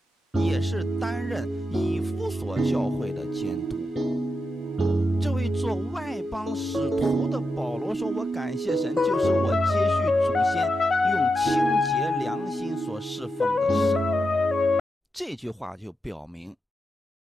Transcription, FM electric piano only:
0.34 1.70 F#2 medium
0.34 1.70 A3 medium
0.34 1.71 C#4 medium
0.34 1.71 E4 medium
0.34 1.71 G#4 medium
1.73 2.57 F#2 medium
1.73 2.57 A3 soft
1.73 2.57 C#4 soft
1.73 2.57 E4 medium
1.73 2.57 F#4 medium
2.56 3.92 C#3 medium
2.56 3.93 B3 medium
2.56 3.93 D#4 medium
2.56 3.93 E4 medium
2.56 3.94 G#4 medium
3.96 4.79 C#3 medium
3.96 4.79 B3 medium
3.96 4.79 D#4 soft
3.96 4.79 E4 soft
3.96 4.79 G#4 medium
4.78 6.97 F#2 medium
4.78 6.97 A3 medium
4.78 6.42 C#4 medium
4.78 6.43 E4 medium
4.78 6.43 G#4 medium
6.46 6.73 C#4 medium
6.46 6.72 A4 medium
6.75 6.90 E4 medium
6.75 6.90 C#5 medium
6.92 7.17 C#4 soft
6.92 7.17 A4 medium
7.01 9.19 C#3 medium
7.01 9.19 B3 medium
7.01 8.65 D#4 medium
7.01 8.65 E4 medium
7.01 8.65 G#4 medium
8.69 8.95 D#4 medium
8.69 8.95 B4 medium
8.97 9.12 E4 medium
8.97 9.12 C#5 medium
9.13 9.39 F#4 soft
9.13 9.39 D#5 medium
9.23 11.41 F#2 medium
9.23 11.42 A3 medium
9.23 11.42 C#4 medium
9.23 11.42 E4 medium
9.23 11.42 G#4 medium
11.45 13.64 C#3 medium
11.45 13.64 B3 medium
11.45 13.64 D#4 medium
11.45 13.65 E4 medium
11.45 13.65 G#4 medium
13.68 14.80 F#2 medium
13.68 13.76 G#3 soft
13.68 14.80 C#4 medium
13.68 14.80 E4 medium
13.68 14.80 G#4 medium
13.75 14.80 A3 medium

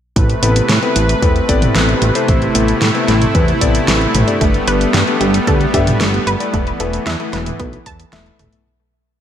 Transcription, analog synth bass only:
0.16 0.35 A1 loud
0.43 0.62 A1 loud
0.70 0.79 A2 loud
0.96 1.15 A1 loud
1.22 1.41 E2 loud
1.49 1.68 A1 medium
1.76 1.95 A1 medium
2.02 2.12 A1 loud
2.29 2.48 A1 medium
2.55 2.74 A1 loud
2.82 2.91 A2 medium
3.08 3.27 A1 loud
3.35 3.54 E2 loud
3.61 3.80 A1 loud
3.88 4.07 A1 medium
4.15 4.24 A1 loud
4.41 4.60 G1 loud
4.68 4.87 G1 loud
4.94 5.04 G2 medium
5.21 5.40 G1 loud
5.47 5.66 D2 loud
5.74 5.93 G1 loud
6.01 6.19 G1 medium
6.27 6.36 G1 loud
6.54 6.73 E1 loud
6.80 6.99 E1 loud
7.07 7.16 E2 medium
7.33 7.52 E1 loud
7.60 7.79 B1 loud
7.86 8.05 E2 medium
8.13 8.32 E1 medium
8.39 8.49 E1 medium

